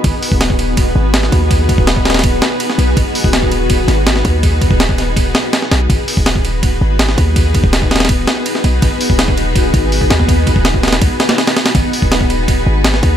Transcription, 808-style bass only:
\new Staff \with { instrumentName = "808-style bass" } { \clef bass \time 4/4 \key gis \minor \tempo 4 = 164 gis,,16 r8 dis,,4.~ dis,,16 gis,,4 dis,8~ | dis,8. dis,,4.~ dis,,16 r4 b,,8 | gis,,16 r8 dis,,4.~ dis,,16 gis,,4 dis,8~ | dis,8. dis,,4.~ dis,,16 r4 b,,8 |
gis,,16 r8 dis,,4.~ dis,,16 gis,,4 dis,8~ | dis,8. dis,,4.~ dis,,16 r4 b,,8 | gis,,16 r8 dis,,4.~ dis,,16 gis,,4 dis,8~ | dis,8. dis,,4~ dis,,16 cis,16 r4. r16 |
gis,,16 r8 dis,,4.~ dis,,16 gis,,4 dis,8 | }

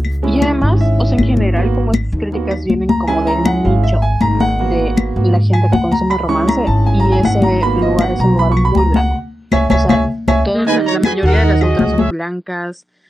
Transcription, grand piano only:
<<
  \new Staff \with { instrumentName = "Grand piano" } { \time 4/4 \key gis \minor \tempo 4 = 158 r4 cis''4 e''4 r4 | r2. r8 ais''8 | gis''8 ais''8 fis''8 eis''8 e''8 gis''8 ais''8 fis''8~ | fis''4 r4. gis''8 fis''8 ais''8 |
b''8 cis'''8 ais''8 a''8 \tuplet 3/2 { gis''8 ais''8 gis''8 } fis''8 ais''8 | b''8 dis''8 fis''8 ais''8 \tuplet 3/2 { b''8 cis'''8 b''8 } ais''8 fis''8 | r4 <cis'' e'' gis''>8 <cis'' e'' gis''>8 <cis'' e'' gis''>8 r8 <cis'' e'' gis''>8 r8 | <dis dis' dis''>4 <fis fis' gis'>4 <dis dis' dis''>8 <fis fis' gis'>4 <gis gis' cis''>8 | }
  \new Staff \with { instrumentName = "Grand piano" } { \time 4/4 \key gis \minor r8 <gis cis' e'>2.~ <gis cis' e'>8 | <ais b fis'>8 r4. <ais b fis'>8 r4. | <gis cis' e'>4. <gis cis' e'>8 r2 | <ais b fis'>4. <ais b fis'>8 r2 |
r8 <gis cis' e'>2.~ <gis cis' e'>8 | <ais b fis'>1 | r1 | r1 | }
>>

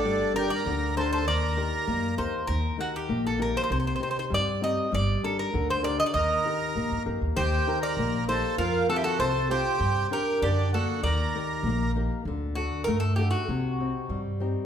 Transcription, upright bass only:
\new Staff \with { instrumentName = "Upright bass" } { \clef bass \time 2/4 \tempo 4 = 98 g,,4 d,4 | ees,4 fis,8 ees,8 | ees,8 r8 bes,,4 | c,8 r8 g,4 |
g,,8 r8 d,4 | ees,8 r8 a,16 g,16 fis,16 ees,16 | ees,8 r8 bes,,4 | f,8 r8 c,4 |
g,8 r8 fis,4 | ees,8 r8 bes,,4 | d,4 g,4 | c,4 g,4 | }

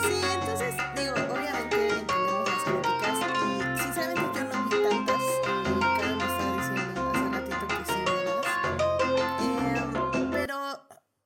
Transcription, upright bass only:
\new Staff \with { instrumentName = "Upright bass" } { \clef bass \time 4/4 \key f \phrygian \tempo 4 = 160 ges,4. des,4. ees,4~ | ees,4. bes,,4. f,,4~ | f,,4. c,4 bes,,8 aes,,4~ | aes,,4. c,4. f,4~ |
f,4. c,4 des,8 ees,4~ | ees,4. bes,,4. f,,4~ | f,,4. c,4. f,4 | }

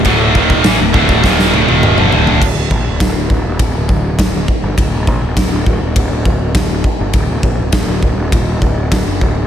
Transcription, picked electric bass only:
\new Staff \with { instrumentName = "Picked electric bass" } { \clef bass \time 4/4 \tempo 4 = 102 d,,8 ees,,8 a,,16 d,,16 d,,8 ees,,8 d,,16 ees,,8 g,,16 d,,8 | d,,16 d,,16 bes,,16 d,,16 d,,16 d,,16 d,,16 ees,,16 d,,16 d,,16 d,,8 d,,16 d,,16 r16 g,,16 | d,,16 d,,16 bes,,16 d,,16 d,,16 d,,16 d,,16 ees,,16 d,,16 d,,16 d,,8 d,,16 d,,16 r16 g,,16 | d,,16 d,,16 bes,,16 d,,16 d,,16 d,,16 d,,16 ees,,16 ees,,8 d,,8. fis,,16 d,,8 | }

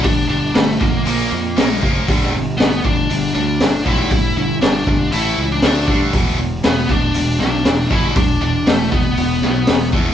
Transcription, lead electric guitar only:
\new Staff \with { instrumentName = "Lead electric guitar" } { \time 4/4 \key e \minor \tempo 4 = 118 d'8 d'8 a8 ais2 r8 | r4 b8 d'4 d'4 e'8~ | e'4 d'4 e'8. d'16 d'8. r16 | r4 b8 d'4 d'4 e'8 |
d'8 d'8 a8 b2 r8 | }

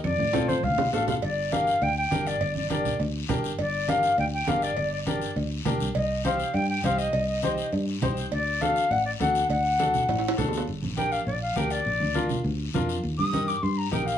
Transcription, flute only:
\new Staff \with { instrumentName = "Flute" } { \time 4/4 \key d \phrygian \tempo 4 = 203 d''4. c''8 f''4 f''8 f''8 | \key g \minor d''4 f''4 g''8 g''4 d''8~ | d''8 d''8 d''4 r2 | d''4 f''4 g''8 g''8 f''8 d''8~ |
d''8 d''8 d''4 r2 | ees''4 f''4 g''8 g''8 f''8 ees''8~ | ees''8 ees''8 ees''4 r2 | d''4 f''4 fis''8 d''8 fis''4 |
fis''2. r4 | r4 g''8 f''8 d''8 f''8 g''8 d''8~ | d''4. r2 r8 | r8 ees'''4 d'''8 c'''8 bes''8 g''8 f''8 | }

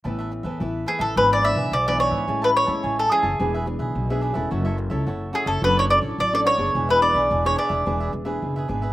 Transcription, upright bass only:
\new Staff \with { instrumentName = "Upright bass" } { \clef bass \time 4/4 \key a \major \tempo 4 = 108 a,,8. e,16 a,,8 r16 a,,16 gis,,8. b,,16 b,,8. gis,16 | a,,8. e,16 a,,8 r16 fis,,16 e,,8. b,,16 b,,8. e,,16 | fis,,8. cis,16 fis,,8 r16 fis,,16 fis,,8. a,,16 a,,8. fis,,16 | e,,8. b,,16 e,,8 r16 e,,16 e,,8 e,,8 fis,,8 gis,,8 | }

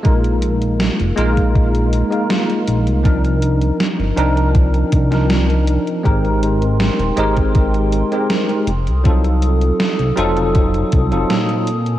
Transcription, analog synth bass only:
\new Staff \with { instrumentName = "Analog synth bass" } { \clef bass \time 4/4 \key f \dorian \tempo 4 = 80 bes,,4~ bes,,16 f,,16 bes,,4~ bes,,16 r8. bes,,16 c,16~ | c,4 r16 g,,16 c,4 c,4~ c,16 r16 | aes,,4~ aes,,16 ees,,16 aes,,4~ aes,,16 r8. f,,16 c,16~ | c,4 r16 c,16 f,,4 c,16 f,,16 bes,4 | }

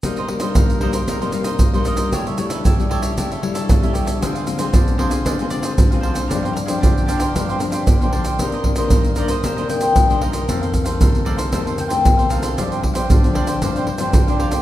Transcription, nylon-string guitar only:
\new Staff \with { instrumentName = "Nylon-string guitar" } { \time 4/4 \key c \minor \tempo 4 = 115 << { <g bes ees'>16 r16 <g bes ees'>16 <g bes ees'>8. <g bes ees'>16 r16 <g bes ees'>16 <g bes ees'>16 <g bes ees'>8 r16 <g bes ees'>8. | <g a e'>8 <g a e'>8 r16 <g a e'>8. <g a e'>16 r16 <g a e'>8. <g a e'>8. | <aes c' f'>16 r16 <aes c' f'>16 <aes c' f'>8. <aes c' f'>8. <aes c' f'>16 <aes c' f'>8. <aes c' f'>8. | <f c' d'>8 r16 <f c' d'>8. <f c' d'>8 <f c' d'>16 <f c' d'>16 <f c' d'>8 r16 <f c' d'>8. |
<ees bes d'>8 <ees bes d'>16 <ees bes d'>8. <ees bes d'>16 r16 <ees bes d'>16 <ees bes d'>16 <ees bes d'>8 r16 <ees bes d'>8. | <ees a c'>8. <ees a c'>8. <ees a c'>16 r16 <ees a c'>8. <ees a c'>8. <ees a c'>8 | <f c' d'>8 r16 <f c' d'>8 <f c' d'>8. <f c' d'>8 r16 <f c' d'>8 <f c' d'>8 <ees bes d'>16 | } \\ { c4 g,4 c4 g,4 | cis4 cis4 cis4 cis4 | d4 d4 d4 d4 | g,4 d4 g,4 d4 |
c4 g,4 c4 g,4 | f,4 c4 f,4 c4 | g,4 d4 g,4 d4 | } >> }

